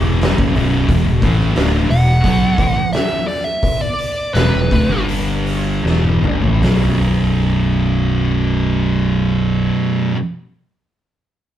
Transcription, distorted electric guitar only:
Already playing: E2 B2 E3
0.36 F#2 C#3
0.54 B1 F#2 B2
0.89 E2 B2
1.06 E2 B2
1.23 A2 E3 A3
1.55 D2 A2 D3
1.89 E2 B2
2.23 B2 F#3 B3
2.58 A2 E3
4.34 E2 B2
4.53 E2 B2
4.72 D2 A2
4.90 G2 D3 G3
5.84 E2 B2 E3
6.23 G2 D3
6.43 A2 E3
6.62 B1 F#2
6.66 B2

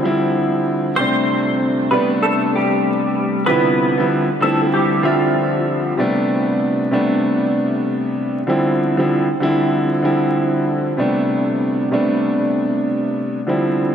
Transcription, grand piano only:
0.03 D3 F3 G3 C4 E4
0.97 C3 G3 A3 C4 D4
1.91 C3 G3 A3 B3 D4
3.47 C3 D3 F3 G3 E4
3.97 D3 F3 G3 C4 E4
4.40 D3 F3 G3 C4 E4
5.02 D3 F3 G3 C4 E5
5.97 C3 G3 A3 B3 D4
6.91 C3 G3 A3 B3 D4
8.47 D3 F3 G3 C4 E4
8.97 D3 F3 G3 C4 E4
9.40 D3 F3 G3 C4 E4
10.02 D3 F3 G3 C4 E4
10.97 C3 G3 A3 B3 D4
11.91 C3 G3 A3 B3 D4
13.47 D3 F3 G3 C4 E4

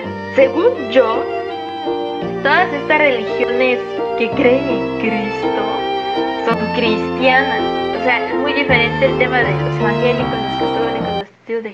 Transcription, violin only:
0.04 D5
0.77 E5
1.14 F5
1.50 G5
2.22 D5
3.27 E5
3.62 D5
3.97 F5
4.32 E5
5.05 F5
5.24 A5
5.42 G5
6.49 A5
7.21 G5
7.93 F5
8.67 C5
9.42 D5
9.80 E5
10.19 G5
11.01 G5

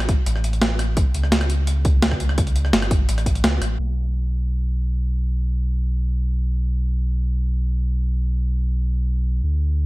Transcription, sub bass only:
Already playing: A1
0.26 A1
1.15 C#2
2.73 G1
3.08 A1
3.44 C#2
3.61 A1
3.79 B1
9.44 D2

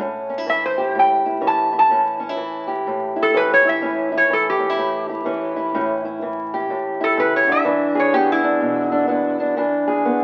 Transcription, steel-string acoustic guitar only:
0.00 A2 C#4
0.30 C#4
0.38 E4
0.47 E3
0.78 G4
0.95 A2
1.26 E4
1.41 E3 C#4
1.73 E4
1.90 A2 C#4
2.20 C#4
2.29 E4
2.37 E3
2.67 G4
2.87 A2
3.16 E4
3.34 E3 C#4
3.65 E4
3.81 A2 C#4
4.12 E4
4.30 E3
4.60 C#4
4.70 E4
4.77 A2
5.09 E4
5.25 E3 C#4
5.56 E4
5.74 A2 C#4
6.05 E4
6.22 E3
6.54 G4
6.70 A2
7.01 E4
7.17 C#3
7.47 D3
7.65 E3 D4
7.95 G#4
8.13 B3
8.44 D4
8.60 B2
8.92 D4
9.08 B3 D4
9.40 D4
9.57 E3 D4
9.88 G#4
10.05 B3

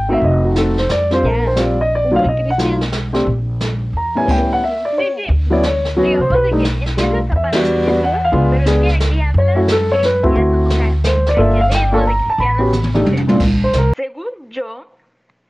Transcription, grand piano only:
Already playing: G5
0.08 A3 C4 D#4 F#4
0.13 E5
0.24 D#5
0.45 F#4
0.55 A3 C4 D#4 F#4 A4
0.79 C5
0.91 D5
1.10 G3 C4 D4 F4 C5
1.26 A#4
1.47 C5
1.56 G3 C4 D4 F4
1.60 D5
1.81 D#5
1.95 D5
2.11 F#3 A3 D#4 F4
2.16 F5
2.28 D#5
2.50 F#5
2.58 F#3 A3 D#4 F4
3.13 A3 C4 D4 G4
3.97 A#5
4.15 A2 G3 B3 C#4 E4 G#5
4.31 G5
4.53 F#5
4.64 E5
4.85 D5
4.98 C#5
5.50 F#3 B3 C#4 E4 D5
5.66 C#5
5.96 F#3 B3 C#4 F#4
6.21 C5
6.34 B4
6.51 G3 A3 D4 D#4
6.97 G3 A3 D4 F4
7.36 E5
7.53 G3 B3 D4 F#4 D5
7.87 G3 B3 D4 F#4
8.04 F#5
8.25 F5
8.32 G#3 B3 D4 F4
8.66 G#3 B3 D4 G#4
9.38 C#5
9.55 A3 C#4 E4 F#4
9.72 A4
9.92 C#5
10.05 B4
10.23 A3 C4 E4 F#4
10.34 A3 C4 E4 F#4
11.07 C5
11.29 D5
11.37 A#3 D4 F4 A4 E5
11.61 F5
11.74 G5
11.92 A#3 D4 F4 A4 A5
12.07 A#5
12.30 A5
12.40 B5
12.59 B3 C#4 F#4 G4
12.94 A3 D4 D#4 G4
13.28 A#2 A3 C4 D4 F4
13.64 C5
13.78 A#4

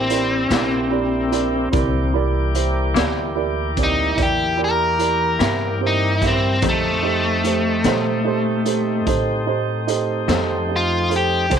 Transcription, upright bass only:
Already playing: A1
0.50 A#1
1.73 C2
2.95 D2
4.17 E2
5.40 G2
6.62 F2
7.84 A#2
9.07 A2
10.28 F2
11.51 C2

